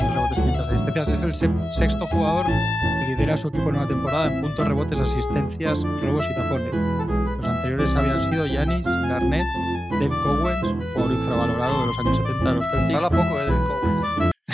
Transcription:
0.00 double bass A1, nylon-string guitar E3 A3 C#4 E4, violin G#5
0.17 double bass C2
0.35 double bass D2, nylon-string guitar D3 F#3 A3 E4 F#4, violin F#5
0.54 violin E5
0.70 double bass A1, nylon-string guitar D3 F#3 A3 E4 F#4
1.06 double bass D2, nylon-string guitar D3 F#3 A3 E4 F#4
1.23 double bass D2
1.40 double bass E2, nylon-string guitar B2 E3 G#3 B3 E4
1.59 violin E5
1.76 double bass B1, nylon-string guitar B2 E3 G#3 B3 E4
2.11 double bass E2, nylon-string guitar B2 E3 G#3 B3 E4, violin G#5
2.29 double bass G1
2.46 double bass A1, nylon-string guitar E3 A3 C#4 E4, violin A5
2.82 double bass E1, nylon-string guitar E3 A3 C#4 E4
3.17 double bass A1, nylon-string guitar E3 A3 C#4 E4
3.52 double bass A1, nylon-string guitar E3 A3 C4 E4
3.57 bandoneon C5
3.73 bandoneon D5
3.88 double bass E1, nylon-string guitar E3 A3 C4 E4
4.07 bandoneon E5
4.22 double bass A1, nylon-string guitar E3 A3 C4 E4
4.43 bandoneon D5
4.58 double bass E2, nylon-string guitar B2 E3 G#3 B3 E4, bandoneon E5
4.77 bandoneon B4
4.94 double bass B1, nylon-string guitar B2 E3 G#3 B3 E4, bandoneon G#4
5.29 double bass E2, nylon-string guitar B2 E3 G#3 B3 E4
5.64 double bass F2, nylon-string guitar D3 A3 D4 E4, bandoneon C5
5.84 bandoneon D5
6.00 double bass F2, nylon-string guitar D3 A3 D4 E4
6.19 bandoneon E5
6.36 double bass F2, nylon-string guitar D3 A3 D4 E4
6.55 bandoneon C5
6.71 double bass E2, nylon-string guitar B2 E3 G#3 B3 E4, bandoneon B4
6.99 bandoneon A4
7.07 double bass B1, nylon-string guitar B2 E3 G#3 B3 E4, bandoneon G#4
7.26 bandoneon B4
7.41 double bass E2, nylon-string guitar B2 E3 G#3 B3 E4, bandoneon E5
7.77 double bass C2, nylon-string guitar C3 E3 G3 C4 E4, bandoneon D5
7.97 bandoneon E5
8.12 double bass G1, nylon-string guitar C3 E3 G3 C4 E4
8.32 bandoneon G5
8.48 double bass C2, nylon-string guitar C3 E3 G3 C4 E4
8.68 bandoneon E5
8.83 double bass F2, nylon-string guitar C3 F3 A3 C4 F4, bandoneon F5
9.03 bandoneon G#5
9.19 double bass C2, nylon-string guitar C3 F3 A3 C4 F4
9.39 bandoneon A5
9.54 double bass F2, nylon-string guitar C3 F3 A3 C4 F4
9.74 bandoneon G#5
9.90 double bass E2, nylon-string guitar B2 D3 G#3 B3 E4, bandoneon B4
10.11 bandoneon D5
10.24 double bass B1, nylon-string guitar B2 D3 G#3 B3 E4
10.45 bandoneon E5
10.61 double bass E2, nylon-string guitar B2 D3 G#3 B3 E4, bandoneon C5
10.80 bandoneon B4
10.96 double bass A1, nylon-string guitar E3 A3 C4 E4, bandoneon A4
11.33 double bass E1, nylon-string guitar E3 A3 C4 E4, violin A5
11.68 double bass A1, nylon-string guitar E3 A3 C4 E4, violin C6
12.04 double bass A1, nylon-string guitar E3 A3 C4 E4, bandoneon C5
12.25 bandoneon D5
12.40 double bass E1, nylon-string guitar E3 A3 C4 E4
12.61 bandoneon E5
12.74 double bass A1, nylon-string guitar E3 A3 C4 E4
12.96 bandoneon D5
13.10 double bass E2, nylon-string guitar B2 E3 G#3 B3 E4, bandoneon E5
13.46 double bass B1, nylon-string guitar B2 E3 G#3 B3 E4, bandoneon B4
13.82 double bass E2, nylon-string guitar B2 E3 G#3 B3 E4
14.00 double bass D#2, bandoneon D5
14.16 double bass F2, nylon-string guitar D3 A3 D4 E4
14.20 bandoneon E5

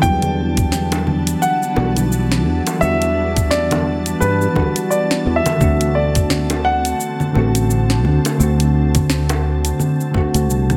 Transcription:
Already playing: ambient pad A5
0.00 fretless electric bass E2, synth keys E3 G3 D4, ambient pad E3 B3 D4, grand piano G5, kick, shaker
0.05 synth keys F#3
0.22 closed hi-hat, low conga, shaker
0.57 kick, closed hi-hat, shaker
0.72 snare, shaker
0.92 closed hi-hat, high bongo, shaker
1.07 low conga
1.27 closed hi-hat, shaker
1.42 grand piano F#5, shaker
1.63 shaker
1.74 fretless electric bass B1, synth keys E3 G3 D4, high bongo
1.80 synth keys F#4
1.97 closed hi-hat, low conga, shaker
2.12 shaker
2.32 snare, shaker
2.47 fretless electric bass E2
2.67 closed hi-hat, high bongo, shaker
2.79 fretless electric bass E2, synth keys E3 G3, grand piano E5, low conga, shaker
2.83 synth keys D4 F#4
3.02 closed hi-hat, shaker
3.37 kick, closed hi-hat, shaker
3.51 grand piano D5, snare, shaker
3.71 closed hi-hat, high bongo, low conga, shaker
4.06 closed hi-hat, shaker
4.20 fretless electric bass G2, grand piano B4, shaker
4.42 shaker
4.53 synth keys E3 G3 D4, kick, high bongo, low conga
4.59 synth keys F#4
4.76 closed hi-hat, shaker
4.90 grand piano D5, shaker
5.11 snare, shaker
5.26 fretless electric bass E2
5.36 grand piano E5
5.46 closed hi-hat, high bongo, low conga, shaker
5.58 fretless electric bass D2, synth keys D3 A3 C4, ambient pad D3 C4, kick, shaker
5.64 synth keys F#4
5.81 closed hi-hat, shaker
5.95 grand piano D5
6.15 kick, closed hi-hat, shaker
6.30 snare, low conga, shaker
6.50 closed hi-hat, high bongo, shaker
6.65 grand piano F#5
6.85 closed hi-hat, shaker
7.00 shaker
7.20 low conga, shaker
7.32 fretless electric bass A1, synth keys D3 A3 C4, high bongo
7.38 synth keys F#4
7.55 closed hi-hat, shaker
7.70 shaker
7.90 snare, shaker
8.05 fretless electric bass D2, low conga
8.25 closed hi-hat, high bongo, shaker
8.38 fretless electric bass D2, synth keys D3 A3 C4, shaker
8.43 synth keys F#4
8.60 closed hi-hat, shaker
8.95 kick, closed hi-hat, low conga, shaker
9.10 snare, shaker
9.29 closed hi-hat, high bongo, shaker
9.65 closed hi-hat, shaker
9.80 low conga, shaker
10.01 shaker
10.11 synth keys D3 A3, kick, high bongo
10.15 synth keys C4 F#4
10.34 fretless electric bass D2, closed hi-hat, shaker
10.49 fretless electric bass C2, shaker
10.70 cross-stick, closed hi-hat, low conga, shaker

